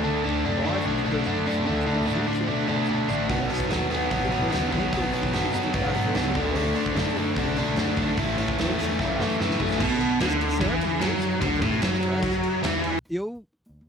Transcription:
0.03 picked electric bass D2, overdriven electric guitar D3 A3 D4
0.24 picked electric bass D2, overdriven electric guitar D3 A3 D4
0.45 picked electric bass F#2, overdriven electric guitar D3 A3 D4
0.65 overdriven electric guitar D3 A3 D4
0.85 picked electric bass B1, overdriven electric guitar D3 A3 D4
1.05 picked electric bass B1, overdriven electric guitar D3 A3 D4
1.26 picked electric bass F#2, overdriven electric guitar D3 A3 D4
1.46 picked electric bass F#2, overdriven electric guitar D3 A3 D4
1.66 picked electric bass D2, overdriven electric guitar D3 A3 D4
1.86 picked electric bass D2, overdriven electric guitar D3 A3 D4
2.06 picked electric bass A2, overdriven electric guitar D3 A3 D4
2.27 picked electric bass A2, overdriven electric guitar D3 A3 D4
2.47 picked electric bass B2, overdriven electric guitar D3 A3 D4
2.67 picked electric bass B2, overdriven electric guitar D3 A3 D4
2.88 picked electric bass B2, overdriven electric guitar D3 A3 D4
3.08 picked electric bass A1, overdriven electric guitar D3 A3 D4
3.29 picked electric bass B1, overdriven electric guitar B2 F#3 B3, kick, open hi-hat
3.49 picked electric bass B1, overdriven electric guitar B2 F#3 B3, open hi-hat
3.60 kick
3.70 picked electric bass D#2, overdriven electric guitar B2 F#3 B3, snare, open hi-hat
3.90 overdriven electric guitar B2 F#3 B3, open hi-hat
4.11 picked electric bass A1, overdriven electric guitar B2 F#3 B3, kick, open hi-hat
4.31 picked electric bass A1, overdriven electric guitar B2 F#3 B3, open hi-hat
4.51 picked electric bass D#2, overdriven electric guitar B2 F#3 B3, snare, open hi-hat
4.71 picked electric bass D#2, overdriven electric guitar B2 F#3 B3, kick, open hi-hat
4.92 picked electric bass B1, overdriven electric guitar B2 F#3 B3, kick, open hi-hat
5.13 picked electric bass B1, overdriven electric guitar B2 F#3 B3, open hi-hat
5.23 kick
5.33 picked electric bass F#2, overdriven electric guitar B2 F#3 B3, snare, open hi-hat
5.54 picked electric bass F#2, overdriven electric guitar B2 F#3 B3, open hi-hat
5.73 picked electric bass G#2, overdriven electric guitar B2 F#3 B3, kick, open hi-hat
5.94 picked electric bass G#2, overdriven electric guitar B2 F#3 B3, open hi-hat
6.15 picked electric bass C#2, overdriven electric guitar B2 F#3 B3, snare, open hi-hat
6.35 picked electric bass D2, overdriven electric guitar D3 A3 D4, kick, open hi-hat
6.55 picked electric bass D2, overdriven electric guitar D3 A3 D4, open hi-hat
6.75 picked electric bass D2, overdriven electric guitar D3 A3 D4, open hi-hat
6.86 kick
6.96 picked electric bass F#2, overdriven electric guitar D3 A3 D4, snare, open hi-hat
7.16 overdriven electric guitar D3 A3 D4, open hi-hat
7.36 picked electric bass B1, overdriven electric guitar D3 A3 D4, kick, open hi-hat
7.56 picked electric bass B1, overdriven electric guitar D3 A3 D4, open hi-hat
7.76 picked electric bass F#2, overdriven electric guitar D3 A3 D4, snare, open hi-hat
7.97 picked electric bass F#2, overdriven electric guitar D3 A3 D4, kick, open hi-hat
8.17 picked electric bass A1, overdriven electric guitar A2 E3 A3, kick, open hi-hat
8.38 picked electric bass A1, overdriven electric guitar A2 E3 A3, open hi-hat
8.48 kick
8.58 picked electric bass E2, overdriven electric guitar A2 E3 A3, snare, open hi-hat
8.79 picked electric bass E2, overdriven electric guitar A2 E3 A3, open hi-hat
8.99 picked electric bass F#2, overdriven electric guitar A2 E3 A3, kick, snare
9.20 picked electric bass F#2, overdriven electric guitar A2 E3 A3, snare
9.40 picked electric bass F#2, overdriven electric guitar A2 E3 A3, snare
9.51 snare
9.60 picked electric bass F#2, overdriven electric guitar A2 E3 A3, kick
9.71 snare
9.80 picked electric bass B1, overdriven electric guitar B2, kick, crash
10.01 ride
10.20 picked electric bass D2, overdriven electric guitar D3, snare, ride
10.41 ride
10.61 picked electric bass E2, overdriven electric guitar E3, kick, ride
10.81 ride
11.01 picked electric bass F#2, overdriven electric guitar F#3, snare, ride
11.22 ride
11.41 picked electric bass D2, overdriven electric guitar D3, kick, ride
11.62 picked electric bass A1, overdriven electric guitar A2, kick, ride
11.82 picked electric bass F#2, overdriven electric guitar F#3, snare, ride
12.03 ride
12.23 kick, ride
12.43 ride
12.63 picked electric bass E2, overdriven electric guitar E3, snare, ride
12.84 ride

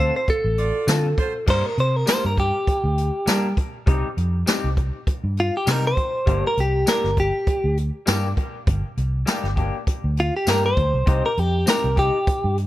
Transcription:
Already playing: fingered electric bass D2, clean electric guitar A4
0.00 clean electric guitar C4 F4 C5
0.16 clean electric guitar C5
0.28 clean electric guitar A4, kick, closed hi-hat
0.44 fingered electric bass A1
0.58 horn section F4 F#4 D5, closed hi-hat
0.87 fingered electric bass D3, clean electric guitar F#3 C4 F4 A4, snare, closed hi-hat, tambourine
1.18 horn section F4 F#4 C5, kick, closed hi-hat
1.47 fingered electric bass G2, clean electric guitar G3 A#3 D4 A#4 C5, kick, crash
1.66 clean electric guitar A#4
1.78 fingered electric bass C3, clean electric guitar C5, closed hi-hat
1.96 clean electric guitar A#4
2.06 clean electric guitar G3 A#3 D4 A#4 C5, snare, closed hi-hat, tambourine
2.25 fingered electric bass G2, clean electric guitar A#4
2.38 clean electric guitar G4, kick, closed hi-hat
2.67 kick, closed hi-hat
2.84 fingered electric bass D2
2.97 closed hi-hat
3.26 clean electric guitar G3 A#3 D4 A#4, fingered electric bass G3, snare, closed hi-hat, tambourine
3.57 kick, closed hi-hat
3.86 fingered electric bass C2, clean electric guitar G3 C4 D#4 G4, kick, closed hi-hat
4.17 fingered electric bass F2, closed hi-hat
4.46 clean electric guitar G3 C4 D#4 G4, snare, closed hi-hat, tambourine
4.64 fingered electric bass C2
4.77 kick, closed hi-hat
5.07 kick, closed hi-hat
5.24 fingered electric bass G2
5.37 clean electric guitar F4, closed hi-hat
5.57 clean electric guitar G4
5.66 fingered electric bass C3, clean electric guitar G3 C4 D#4 G4, snare, closed hi-hat, tambourine
5.71 clean electric guitar A#4
5.87 clean electric guitar C5
5.97 kick, closed hi-hat
6.26 fingered electric bass G1, clean electric guitar G3 A#3 D4 G4, kick, closed hi-hat
6.47 clean electric guitar A#4
6.57 fingered electric bass C2, clean electric guitar G4, closed hi-hat
6.86 clean electric guitar G3 A#3 D4 G4 A#4, snare, closed hi-hat, tambourine
7.04 fingered electric bass G1, snare
7.17 clean electric guitar G4, kick, closed hi-hat
7.47 kick, closed hi-hat
7.64 fingered electric bass D2
7.77 closed hi-hat
8.06 fingered electric bass G2, clean electric guitar G3 A#3 D4 G4, snare, closed hi-hat, tambourine
8.37 kick, closed hi-hat
8.67 fingered electric bass G1, kick, closed hi-hat
8.97 fingered electric bass C2, closed hi-hat
9.26 clean electric guitar G3 A#3 D4 G4, snare, closed hi-hat, tambourine
9.44 fingered electric bass G1, snare
9.56 clean electric guitar A#3 D4 G4, kick, closed hi-hat
9.87 kick, closed hi-hat
10.04 fingered electric bass D2
10.17 clean electric guitar F4, closed hi-hat
10.37 clean electric guitar G4
10.47 fingered electric bass G2, clean electric guitar G3 A#3 D4 G4 A#4, snare, closed hi-hat, tambourine
10.66 clean electric guitar C5
10.77 fingered electric bass D2, kick, closed hi-hat
10.94 fingered electric bass C2
11.06 fingered electric bass C2, clean electric guitar C4 D#4 G4, kick, closed hi-hat
11.26 clean electric guitar A#4
11.37 fingered electric bass F2, clean electric guitar G4, closed hi-hat
11.66 clean electric guitar C4 D#4 G4 A#4, snare, closed hi-hat, tambourine
11.84 fingered electric bass C2
11.96 clean electric guitar D#4 G4, kick, closed hi-hat
12.27 kick, closed hi-hat
12.44 fingered electric bass G2
12.57 closed hi-hat

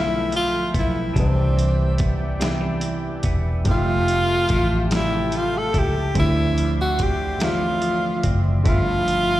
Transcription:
Already playing: fingered electric bass B1, clean electric guitar G2 F3 B3 E4, grand piano D3 F3 A3 B3 E5, tenor saxophone E4, analog synth pad A4 E5 G5 B5
0.31 clean electric guitar F3, closed hi-hat
0.36 tenor saxophone F4
0.74 fingered electric bass B1, clean electric guitar B3, kick, closed hi-hat
0.78 tenor saxophone E4
1.13 fingered electric bass C2, clean electric guitar C3 D4, grand piano C3 E3, analog synth pad D5 G5, kick, closed hi-hat
1.18 grand piano G3 D4 B4, tenor saxophone C4, analog synth pad G4
1.56 clean electric guitar E3, closed hi-hat
1.98 clean electric guitar B3, kick, closed hi-hat
2.40 grand piano C3 E3 G3 B3, clean electric guitar C4, snare, closed hi-hat
2.44 grand piano E4
2.61 clean electric guitar D4
2.81 clean electric guitar E3, closed hi-hat
3.23 fingered electric bass E1, clean electric guitar B3, kick, closed hi-hat
3.64 fingered electric bass F1, grand piano C3 F3 G3, clean electric guitar F3 G4, analog synth pad G4 E5 G5 A5, kick, closed hi-hat
3.69 grand piano A3 D#4, tenor saxophone F4
3.76 grand piano E5
4.08 clean electric guitar A3, closed hi-hat
4.49 fingered electric bass A1, clean electric guitar E4, kick, closed hi-hat
4.90 grand piano C3 F3 G3 A3, clean electric guitar F4, snare, closed hi-hat
4.95 grand piano E4, tenor saxophone E4
5.13 clean electric guitar G4
5.32 clean electric guitar A3, closed hi-hat
5.37 tenor saxophone F4
5.58 tenor saxophone A4
5.73 fingered electric bass C#2, clean electric guitar E4, kick, closed hi-hat
5.78 tenor saxophone G4
6.15 fingered electric bass D2, grand piano D3 F3 A3 C4, clean electric guitar D3 E4, analog synth pad F3 D5 C6, kick, closed hi-hat
6.19 tenor saxophone E4, grand piano E4
6.58 clean electric guitar F3, closed hi-hat
6.81 tenor saxophone F#4
6.99 clean electric guitar C4, tenor saxophone G4, kick, closed hi-hat
7.38 grand piano D3 E3 A3 C4, clean electric guitar E4, snare, closed hi-hat
7.44 grand piano F3 E5, tenor saxophone F4
7.80 clean electric guitar F3, closed hi-hat
8.23 fingered electric bass F#1, clean electric guitar C4, kick, closed hi-hat
8.64 fingered electric bass G1, clean electric guitar G2 E4, grand piano D3 F3 A3 B3, analog synth pad A5 B5, kick, closed hi-hat
8.68 tenor saxophone F4, grand piano E5
9.05 clean electric guitar F3, closed hi-hat

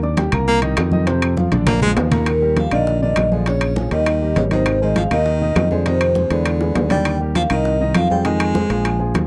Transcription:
Already playing: fingered electric bass D#2
0.02 upright piano D4 D5 D6, high bongo, high conga
0.17 upright piano G3 G4 G5, high bongo, high conga, high timbale
0.32 fingered electric bass C2, upright piano A#3 A#4 A#5, high bongo, high conga, low conga, high timbale, claves
0.48 baritone saxophone A#3, high bongo
0.62 upright piano D#3 D#4 D#5, baritone saxophone G3, high bongo, high conga, high timbale
0.77 fingered electric bass F2, high bongo, low bongo, high conga, high timbale, claves
0.92 upright piano D#3 D#4 D#5, high conga
1.07 upright piano C3 C4 C5, high bongo, high conga, high timbale
1.22 high bongo, high conga, high timbale, claves
1.37 upright piano F3 F4 F5, high bongo, high conga
1.52 fingered electric bass A#1, upright piano D3 D4 D5, high bongo, high conga, high timbale
1.67 baritone saxophone A#3, high bongo, low conga, high timbale, claves
1.82 upright piano F3 F4 F5, baritone saxophone G#3, high bongo, low conga
1.97 fingered electric bass D#2, high bongo, low bongo, high timbale, low timbale
2.12 baritone saxophone A#2, upright piano A#3 A#4 A#5, vibraphone A#4, low conga, high timbale
2.26 high bongo, high conga, high timbale, claves
2.42 upright piano G3 G4 A#4, high conga
2.57 baritone saxophone F3, vibraphone F5, high bongo, high conga, high timbale
2.71 fingered electric bass A#1, upright piano D3 D4 D5, baritone saxophone D#3, vibraphone D#5, high conga, high timbale, claves
2.87 high bongo, high conga
3.02 upright piano D3 D4 D5, baritone saxophone D#3, vibraphone D#5, high conga
3.16 fingered electric bass A#1, high bongo, low bongo, high conga, high timbale, claves
3.31 baritone saxophone D3, upright piano F3 F4 G#4, vibraphone D5, high conga
3.46 upright piano C#3 C#4 C#5, baritone saxophone C#3, vibraphone C#5, high bongo, high conga, high timbale
3.61 high bongo, high conga, high timbale, claves
3.76 upright piano F3 F4 G#4, high bongo, high conga
3.91 fingered electric bass D#2, baritone saxophone D#3, upright piano G3 G4 A#4, vibraphone D#5, high bongo, high conga, high timbale
4.06 high bongo, high conga, high timbale, claves
4.22 upright piano G3 G4 A#4, high conga
4.36 fingered electric bass G#1, baritone saxophone C#3, vibraphone C#5, high bongo, low bongo, high conga, high timbale, low timbale
4.51 baritone saxophone C3, upright piano D#3 D#4 D#5, vibraphone C5, high bongo, high conga, high timbale
4.66 high bongo, high conga, high timbale, claves
4.81 baritone saxophone D#3, upright piano G#3 G#4 C5, vibraphone D#5, high conga
4.96 baritone saxophone F3, vibraphone F5, high bongo, high conga, high timbale
5.11 fingered electric bass D#2, upright piano D#3 D#4 D#5, baritone saxophone D#3, vibraphone D#5, high conga, high timbale, claves
5.26 high bongo, high conga
5.41 upright piano D#3 D#4 D#5, high conga
5.56 fingered electric bass F2, high bongo, low bongo, high conga, high timbale, low timbale, claves
5.71 baritone saxophone D3, upright piano G#3 G#4 C5, vibraphone D5, high conga
5.86 baritone saxophone C3, upright piano D#3 D#4 D#5, vibraphone C5, high bongo, high conga, high timbale
6.01 high bongo, high conga, high timbale, claves
6.15 upright piano G#3 G#4 C5, high bongo, high conga
6.30 fingered electric bass E2, baritone saxophone D3, upright piano G#3 G#4 B4, vibraphone D5, high bongo, high conga, high timbale
6.46 high bongo, high conga, high timbale, claves
6.61 upright piano G#3 G#4 B4, high bongo, high conga
6.75 fingered electric bass D#2, high bongo, high conga, high timbale, low timbale
6.90 upright piano D3 D4 D5, baritone saxophone G3, vibraphone G5, low bongo, high conga, high timbale
7.05 high bongo, high conga, high timbale, claves
7.21 upright piano G3 G4 A#4, high conga
7.35 baritone saxophone F3, vibraphone F5, high bongo, high conga, high timbale
7.50 fingered electric bass C2, baritone saxophone D#3, upright piano D#3 D#4 D#5, vibraphone D#5, high conga, high timbale, claves
7.65 high bongo, high conga
7.80 upright piano D#3 D#4 D#5, high conga
7.95 fingered electric bass F2, baritone saxophone F3, vibraphone F5, high bongo, low bongo, high conga, high timbale, claves
8.10 baritone saxophone G3, upright piano G#3 G#4 C5, vibraphone G5, high conga
8.25 upright piano D#3 D#4 D#5, baritone saxophone G#3, vibraphone G#5, high bongo, high conga, high timbale
8.40 high bongo, high conga, high timbale, claves
8.55 upright piano G#3 G#4 C5, high bongo, high conga
8.69 fingered electric bass A#1, upright piano F3 F4 G#4, high bongo, high conga, high timbale
8.85 high bongo, high conga, high timbale, claves
8.99 upright piano F3 F4 G#4, high conga
9.14 fingered electric bass D#2, high bongo, low bongo, high conga, high timbale

